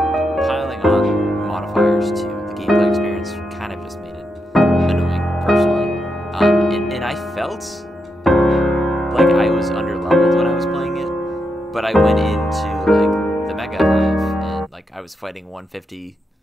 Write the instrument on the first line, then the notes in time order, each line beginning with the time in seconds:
grand piano
Already playing: D#2 D#3 C#4 G4 D#5 G5
0.14 D#5
0.37 C#5
0.84 G#1 G#2 G#3 F4 C5
1.76 G#3 F4 C5
2.68 G#3 F4 D#5
4.55 F1 F2 G#3 F4 D#5
5.48 G#3 F4 D#5
6.40 G#3 F4 D#5
8.26 C#2 C#3 F3 C#4 C5
9.18 F3 C#4 C5
10.11 F3 C#4 C5
11.94 D#2 D#3 G#3 D#4 C5
12.87 G#3 D#4 A#4
13.79 D#2 D#3 G3 D#4 C#5